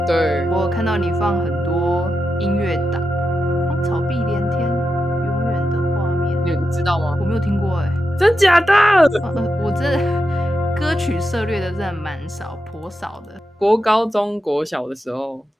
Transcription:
0.00 7.87 F2 medium
0.00 7.87 C3 medium
0.00 7.88 F4 medium
0.00 7.89 C5 medium
0.00 7.87 F5 medium
0.00 7.89 F5 medium
7.89 12.34 F2 medium
7.89 12.34 C3 medium
7.89 12.35 F4 medium
8.05 12.51 C5 medium
8.21 12.66 F5 medium

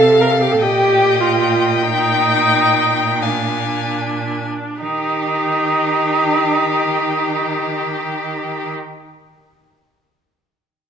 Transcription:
0.00 0.57 C3 medium
0.00 0.22 A4 medium
0.00 0.61 F5 medium
0.00 0.62 F5 medium
0.21 0.33 A#4 medium
0.31 0.42 A4 medium
0.41 0.53 G4 medium
0.52 0.63 A4 medium
0.61 4.43 A#2 medium
0.61 1.22 G4 medium
0.61 1.85 D#5 medium
0.61 3.23 G5 medium
1.20 1.84 F4 medium
1.83 3.24 D#4 medium
1.83 3.23 G5 medium
3.22 4.80 D4 medium
3.22 3.99 F5 medium
3.22 4.47 G#5 soft
4.80 8.71 D#3 soft
4.80 8.72 D#4 medium
4.80 8.72 G4 soft
4.80 8.73 G4 medium

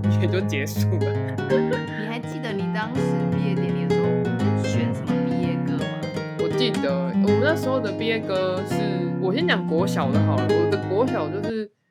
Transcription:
0.00 0.39 G#2 medium
0.00 1.48 D#3 medium
0.04 1.37 F#4 soft
0.28 1.00 G#4 soft
0.40 0.75 G#2 medium
0.76 1.49 G#2 medium
1.01 1.38 G#4 medium
1.15 1.37 C3 medium
1.38 1.51 C#3 medium
1.38 1.51 F#4 medium
1.50 1.86 D#3 medium
1.50 2.95 A#3 soft
1.50 2.95 C#4 soft
1.50 1.72 G4 medium
1.73 2.11 A#4 loud
1.87 2.22 D#3 medium
2.23 2.59 D#3 medium
2.49 2.96 G4 soft
2.59 2.82 F3 medium
2.82 2.96 D#3 medium
2.95 3.31 C#3 medium
2.95 4.37 F3 medium
2.95 4.37 B3 medium
2.95 3.19 G#4 medium
3.20 3.56 G#4 soft
3.32 3.68 C#3 medium
3.56 3.89 G#4 soft
3.69 4.03 C#3 medium
3.90 4.26 G#4 medium
4.03 4.26 B2 medium
4.25 4.39 A#2 medium
4.25 4.38 F#4 medium
4.39 5.07 G#2 medium
4.39 5.07 D#3 medium
4.39 5.08 C4 medium
4.39 5.08 F#4 medium
4.39 4.62 G#4 medium
4.64 4.98 C5 medium
4.73 4.94 A#2 medium
4.94 5.07 C3 medium
5.07 5.42 C#3 medium
5.07 5.77 F3 medium
5.07 5.77 B3 medium
5.07 5.66 C#4 medium
5.07 5.30 F4 medium
5.31 5.79 F4 medium
5.43 5.77 C#3 medium
5.67 5.78 C#4 medium
5.78 6.13 D#3 medium
5.78 6.02 C#5 medium
6.03 6.15 C5 medium
6.14 6.49 D#3 medium
6.14 6.39 A#4 loud
6.39 6.51 G#4 loud
6.50 6.74 D#3 medium
6.50 6.76 G4 medium
6.76 6.88 C#4 medium
6.89 7.13 F3 medium
7.13 7.26 G3 medium
7.27 8.70 G#2 medium
7.27 7.97 D#3 soft
7.27 8.71 C4 soft
7.27 7.49 D#4 soft
7.27 7.86 G#4 medium
7.49 7.57 F#4 medium
7.63 8.22 D#4 medium
7.86 8.57 F4 medium
7.99 8.70 D#3 medium
8.23 8.35 D#4 soft
8.35 8.71 F#4 medium
8.57 8.70 G#4 medium
8.70 9.43 C#3 medium
8.70 9.39 F3 soft
8.70 10.13 B3 soft
8.70 9.67 C#4 soft
8.70 9.79 F4 medium
9.41 10.12 F3 medium
9.68 10.14 C#4 soft
9.78 10.01 B2 medium
10.02 10.14 A#2 medium
10.13 11.50 G#2 medium
10.13 10.81 D#3 soft
10.13 11.50 C4 soft
10.13 10.72 D#4 medium
10.38 10.45 F#4 medium
10.49 10.72 G#4 loud
10.72 11.07 F#4 loud
10.82 11.50 D#3 medium
11.07 11.50 F4 medium
11.43 11.50 D#4 medium

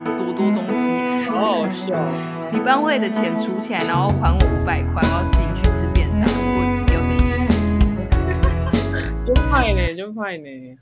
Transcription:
0.00 0.34 A2 medium
0.00 0.33 E3 medium
0.00 0.06 B3 medium
0.00 0.05 E4 medium
0.00 0.06 A4 medium
0.05 0.54 B3 medium
0.05 0.54 E4 medium
0.05 0.54 A4 medium
0.38 0.56 G#3 medium
0.54 0.71 A3 medium
0.68 1.16 B3 medium
0.68 1.31 B3 loud
0.68 1.16 E4 medium
0.68 1.16 A4 medium
1.30 1.63 A3 medium
1.30 1.78 B3 medium
1.30 1.78 E4 medium
1.30 1.79 A4 medium
1.62 1.94 F#3 medium
1.92 2.81 A2 soft
1.92 2.56 E3 medium
1.92 2.82 E3 soft
1.92 2.40 B3 medium
1.92 2.41 E4 medium
1.92 2.41 F#4 medium
2.54 4.09 A3 medium
2.54 3.02 B3 medium
2.54 3.02 E4 medium
2.54 3.03 A4 medium
3.16 3.64 B3 medium
3.16 3.64 E4 medium
3.16 3.64 A4 medium
3.79 4.27 B3 medium
3.79 4.27 E4 medium
3.79 4.27 A4 medium
3.79 snare soft
3.94 high tom medium
4.09 mid tom medium
4.25 floor tom medium
4.40 4.66 E1 medium
4.40 5.29 B2 medium
4.40 4.88 C#4 medium
4.40 4.88 E4 medium
4.40 4.88 G#4 medium
4.40 kick medium
4.71 4.96 E1 medium
5.02 5.28 E1 medium
5.02 5.50 C#4 medium
5.02 5.50 E4 medium
5.02 5.50 B4 medium
5.02 snare medium
5.33 5.58 G#1 medium
5.33 5.51 E3 medium
5.33 kick medium
5.49 6.10 F#3 medium
5.63 5.89 E1 medium
5.63 6.12 C#4 medium
5.63 6.12 E4 medium
5.63 6.12 G#4 medium
5.63 kick medium
5.95 6.21 E1 medium
5.95 kick medium
6.11 6.27 G#3 medium
6.25 6.51 F#1 medium
6.25 6.86 B3 loud
6.25 6.74 C#4 medium
6.25 6.74 E4 medium
6.25 6.74 G#4 medium
6.25 snare loud
6.57 6.82 F#1 medium
6.87 7.13 E1 medium
6.87 7.77 B2 medium
6.87 7.51 B3 medium
6.87 7.35 C#4 medium
6.87 7.36 E4 medium
6.87 7.36 F#4 medium
6.87 kick medium
7.19 7.44 E1 medium
7.19 kick medium
7.49 7.81 E1 medium
7.49 7.96 G#3 medium
7.49 7.98 C#4 medium
7.49 7.98 E4 medium
7.49 7.98 G#4 medium
7.49 snare loud
7.81 8.06 G#1 medium
7.81 kick medium
7.96 8.03 F#3 medium
8.12 8.37 E1 medium
8.12 9.01 E3 medium
8.12 8.60 C#4 medium
8.12 8.60 E4 medium
8.12 8.60 F#4 medium
8.12 kick medium
8.43 8.68 E1 medium
8.43 kick medium
8.73 8.98 F#1 medium
8.73 9.22 C#4 medium
8.73 9.22 E4 medium
8.73 9.22 G#4 medium
8.73 snare medium
9.04 9.30 A1 medium
9.36 9.61 B1 medium
9.36 9.84 C#4 medium
9.36 9.84 D#4 medium
9.36 9.84 B4 medium
9.36 kick medium
9.36 closed hi-hat medium
9.67 9.88 B1 medium
9.67 closed hi-hat soft
9.83 closed hi-hat soft

